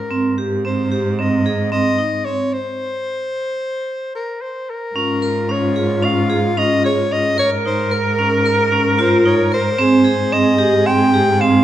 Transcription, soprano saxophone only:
0.00 0.38 A#4 medium
0.66 1.21 C5 medium
1.20 1.71 D#5 medium
1.72 2.26 D#5 medium
2.25 2.54 C#5 medium
2.53 4.14 C5 medium
4.15 4.43 A#4 medium
4.42 4.71 C5 medium
4.70 5.53 A#4 medium
5.51 6.06 C#5 medium
6.05 6.60 F5 medium
6.58 6.84 D#5 loud
6.85 7.14 C#5 medium
7.12 7.38 D#5 loud
7.39 7.51 C#5 loud
7.66 7.95 C5 medium
7.93 8.72 A#4 medium
9.00 9.24 C5 medium
9.26 9.50 C#5 medium
9.54 10.34 C5 medium
10.33 10.88 D#5 medium
10.87 11.42 G5 loud
11.41 11.63 F5 loud

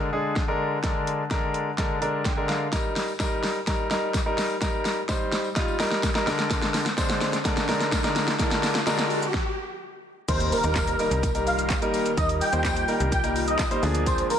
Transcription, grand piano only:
0.12 0.41 D3 medium
0.12 0.41 G#3 medium
0.12 0.41 D4 medium
0.12 0.41 G#4 loud
0.48 0.77 D3 medium
0.48 0.77 G#3 medium
0.48 0.77 D4 medium
0.48 0.77 A#4 loud
0.83 1.22 D3 medium
0.83 1.22 G#3 medium
0.83 1.22 D4 medium
0.83 1.22 A#4 medium
1.31 1.69 D3 medium
1.31 1.69 G#3 medium
1.31 1.69 D4 medium
1.31 1.69 A#4 loud
1.78 1.97 D3 medium
1.78 1.97 G#3 medium
1.78 1.97 D4 medium
1.78 1.97 A#4 loud
2.01 2.30 D3 medium
2.01 2.30 G#3 medium
2.01 2.30 D4 medium
2.01 2.30 A#4 medium
2.01 2.24 A#5 medium
2.25 2.47 G5 medium
2.37 2.66 D3 medium
2.37 2.66 G#3 medium
2.37 2.66 D4 medium
2.37 2.66 A#4 loud
2.49 2.71 F5 medium
2.72 3.11 G3 medium
2.72 3.11 D#4 medium
2.72 3.11 A#4 medium
3.20 3.58 G3 medium
3.20 3.58 D#4 medium
3.20 3.58 A#4 loud
3.67 3.86 G3 medium
3.67 3.86 D#4 medium
3.67 3.86 A#4 loud
3.90 4.19 G3 medium
3.90 4.19 D#4 medium
3.90 4.19 A#4 loud
4.26 4.55 G3 medium
4.26 4.55 D#4 medium
4.26 4.55 A#4 loud
4.61 4.99 G3 medium
4.61 5.00 D#4 medium
4.61 5.00 A#4 loud
5.09 5.47 G3 medium
5.09 5.47 D#4 medium
5.09 5.47 C5 loud
5.56 5.75 G3 medium
5.56 5.75 D#4 medium
5.56 5.75 F4 loud
5.79 6.08 G3 medium
5.79 6.08 D#4 medium
5.79 6.08 A#4 loud
6.15 6.27 G3 medium
6.15 6.27 D#4 medium
6.15 6.26 A#4 loud
6.27 6.84 D3 loud
6.27 6.84 G#3 medium
6.27 6.84 D4 medium
6.27 6.84 A#4 loud
6.97 7.36 D3 medium
6.97 7.36 G#3 medium
6.97 7.36 D4 medium
6.97 7.36 C5 loud
7.45 7.64 D3 medium
7.45 7.64 G#3 medium
7.45 7.64 D4 medium
7.45 7.64 A#4 loud
7.68 7.97 D3 medium
7.68 7.97 G#3 medium
7.68 7.97 D4 medium
7.68 7.97 A#4 loud
8.04 8.33 D3 medium
8.04 8.33 G#3 medium
8.04 8.33 D4 medium
8.04 8.33 A#4 loud
8.39 8.78 D3 medium
8.39 8.78 G#3 medium
8.39 8.78 D4 medium
8.39 8.78 A#4 loud
8.87 9.25 D3 medium
8.87 9.25 G#3 medium
8.87 9.25 D4 medium
8.87 9.25 A#4 loud
10.28 10.57 G3 medium
10.28 10.57 A#3 medium
10.28 10.57 D#4 medium
10.28 10.57 A#4 medium
10.64 10.92 G3 medium
10.64 10.92 A#3 medium
10.64 10.93 D#4 medium
10.64 10.93 A#4 medium
10.99 11.28 G3 medium
10.99 11.28 A#3 medium
10.99 11.28 D#4 medium
10.99 11.28 A#4 medium
11.35 11.73 G3 medium
11.35 11.73 A#3 medium
11.35 11.73 D#4 medium
11.35 11.73 A#4 medium
11.82 12.10 G3 medium
11.82 12.11 A#3 medium
11.82 12.11 D#4 medium
11.82 12.11 A#4 loud
12.17 12.46 G3 medium
12.17 12.46 A#3 medium
12.17 12.46 D#4 medium
12.17 12.46 A#4 medium
12.53 12.81 G3 medium
12.53 12.81 A#3 medium
12.53 12.82 D#4 medium
12.53 12.82 C5 medium
12.88 13.17 G3 medium
12.88 13.17 A#3 medium
12.88 13.17 D#4 medium
12.88 13.17 A#4 medium
13.23 13.62 G3 medium
13.23 13.62 A#3 medium
13.23 13.62 D#4 medium
13.23 13.62 A#4 medium
13.71 13.83 G3 loud
13.71 13.81 A#3 medium
13.71 13.83 D#4 medium
13.71 13.83 C5 loud
13.82 14.30 F3 loud
13.82 14.30 A#3 medium
13.82 14.30 D4 medium
13.82 14.31 G#4 loud

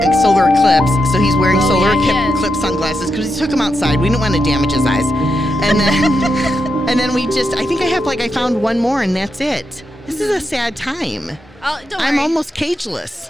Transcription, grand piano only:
0.00 0.76 C2 soft
0.00 1.17 G2 soft
0.00 1.53 G3 soft
0.00 0.43 D4 soft
0.00 0.05 D#4 soft
0.00 0.28 A#4 soft
0.05 0.65 D#4 soft
0.43 1.02 D4 soft
0.79 3.81 C2 soft
1.17 1.74 G2 soft
1.53 2.10 G3 soft
1.89 2.49 D4 soft
2.27 2.89 D#4 soft
2.65 3.31 A#4 soft
3.06 3.71 D#4 soft
3.48 3.86 D4 soft
3.85 8.14 C2 soft
4.29 8.58 G2 soft
4.74 9.03 C3 soft
5.21 9.50 D#3 soft
5.71 10.00 G3 soft
6.22 10.51 C4 soft
6.74 11.03 D#4 soft
7.28 11.39 G4 soft
7.82 11.38 A4 soft
8.39 11.39 C5 soft

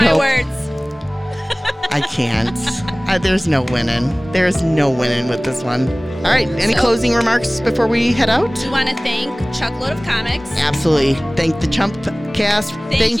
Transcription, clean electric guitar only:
4.55 6.31 C3 medium
4.77 5.43 D4 medium
4.99 5.65 A3 medium
5.21 6.97 E4 medium
5.44 5.87 D4 medium
5.66 6.10 A3 medium
5.88 6.54 D4 medium
6.10 6.76 A3 medium
6.32 8.17 C3 medium
6.54 7.20 D4 medium
6.76 7.42 A3 medium
6.98 8.17 E4 medium
7.20 7.64 D4 medium
7.42 7.86 A3 medium
7.64 8.52 D4 medium
7.87 8.08 A3 medium
8.08 9.84 G3 medium
8.31 8.96 F#4 medium
8.53 9.18 B3 medium
8.75 10.50 A4 medium
8.97 9.40 F#4 medium
9.19 9.62 B3 medium
9.41 10.06 F#4 medium
9.63 10.28 B3 medium
9.85 10.82 G3 medium
10.07 10.82 F#4 medium
10.29 10.82 B3 medium
10.51 10.82 A4 medium
10.73 11.61 C#3 medium
10.95 11.38 F3 medium
11.17 11.70 A#3 medium
11.40 11.70 F3 medium
11.62 13.09 C3 medium
11.84 12.49 A3 medium
12.06 12.71 E3 medium
12.28 13.09 D4 medium
12.50 12.94 A3 medium
12.72 13.09 E3 medium
12.94 13.09 A3 medium

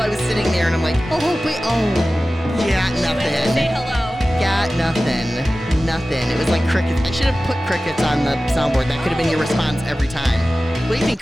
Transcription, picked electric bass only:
0.00 0.16 B1 medium
0.19 0.44 B1 medium
0.46 0.91 E2 medium
0.94 1.66 A1 medium
1.70 1.94 B1 medium
1.95 2.67 E2 medium
2.71 3.17 B1 medium
3.20 3.44 A1 medium
3.46 3.92 B1 medium
4.21 4.67 E2 medium
4.71 4.95 B1 medium
4.96 5.42 B1 medium
5.45 5.70 A2 medium
5.71 6.18 B1 medium
6.21 6.46 B1 loud
6.47 7.19 E2 medium
7.23 7.95 F#2 medium
7.99 8.70 B1 medium
8.74 9.20 B1 medium
9.24 9.48 A1 loud
9.50 9.96 B1 medium
10.26 10.72 E2 medium
10.76 11.00 B1 medium
11.02 11.14 B1 medium

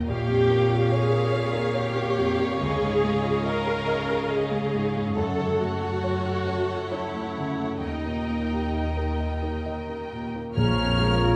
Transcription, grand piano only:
0.00 0.10 A#2 soft
0.00 0.10 A#3 soft
0.00 0.10 A#4 soft
0.08 2.57 A#1 medium
0.28 0.62 F2 soft
0.50 0.84 A#3 soft
0.70 1.04 F4 soft
0.92 1.25 C#5 soft
1.12 1.46 A#4 soft
1.32 1.67 C#5 soft
1.53 1.88 A#4 soft
1.74 2.09 C#5 soft
1.96 2.30 A#3 soft
2.18 2.52 F2 soft
2.39 2.61 A#3 soft
2.61 5.13 C#2 medium
2.83 3.16 G#2 soft
3.04 3.37 G#3 soft
3.24 3.58 F4 soft
3.46 3.79 D#5 soft
3.66 4.00 G#4 soft
3.88 4.22 D#5 soft
4.10 4.44 G#4 soft
4.30 4.65 D#5 soft
4.51 4.86 G#3 soft
4.74 5.08 G#2 soft
4.96 5.17 G#3 soft
5.17 7.78 F#2 medium
5.38 5.73 C#3 soft
5.60 5.95 A3 soft
5.81 6.16 F#4 soft
6.04 6.39 C#5 soft
6.25 6.60 A4 soft
6.47 6.82 C#5 soft
6.69 7.05 A4 soft
6.92 7.27 C#5 soft
7.15 7.50 A3 soft
7.38 7.73 C#3 soft
7.59 7.82 A3 soft
7.83 10.51 D#2 soft
8.07 8.43 A#2 soft
8.30 8.65 A#3 soft
8.52 8.88 G4 soft
8.75 9.10 D#5 soft
8.97 9.33 A#4 soft
9.20 9.56 D#5 soft
9.43 9.79 A#4 soft
9.66 10.02 D#5 soft
9.89 10.25 A#3 soft
10.12 10.47 A#2 soft
10.36 10.56 A#3 soft
10.57 11.36 A#1 soft
10.81 11.14 F2 soft
11.01 11.35 G#3 soft
11.24 11.36 F4 soft

